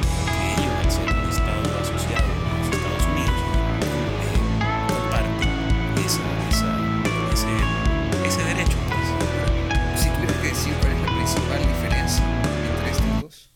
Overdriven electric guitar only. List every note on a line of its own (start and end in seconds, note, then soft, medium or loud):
0.02 1.67 E3 medium
0.29 0.83 E4 medium
0.58 1.63 D5 medium
0.84 1.36 E4 medium
1.10 2.45 B3 medium
1.37 2.45 E4 medium
1.64 2.71 D5 medium
1.92 3.84 G#4 medium
2.19 3.84 E3 medium
2.45 2.99 E4 medium
2.72 3.79 D5 medium
2.99 3.53 E4 medium
3.26 4.35 B3 medium
3.54 4.63 E4 medium
3.81 4.35 D5 medium
4.09 4.40 G#4 medium
4.37 5.71 A3 medium
4.64 5.17 E4 medium
4.89 5.96 C#5 medium
5.18 5.70 E4 medium
5.43 6.78 C#4 medium
5.70 6.78 E4 medium
5.97 7.06 C#5 medium
6.24 8.41 G#4 medium
6.52 7.87 A3 medium
6.79 7.34 E4 medium
7.07 8.13 C#5 medium
7.35 7.86 E4 medium
7.60 8.68 C#4 medium
7.87 8.95 E4 medium
8.14 8.68 C#5 medium
8.42 9.25 G#4 medium
8.69 10.31 E3 medium
8.96 9.50 E4 medium
9.22 10.27 D5 medium
9.50 10.02 E4 medium
9.77 11.11 B3 medium
10.02 11.10 E4 medium
10.28 11.37 D5 medium
10.55 12.50 G#4 medium
10.83 12.50 E3 medium
11.11 11.65 E4 medium
11.38 12.46 D5 medium
11.65 12.19 E4 medium
11.93 12.99 B3 medium
12.19 13.23 E4 medium
12.47 13.00 D5 medium
12.74 13.03 G#4 medium
13.00 13.23 A3 medium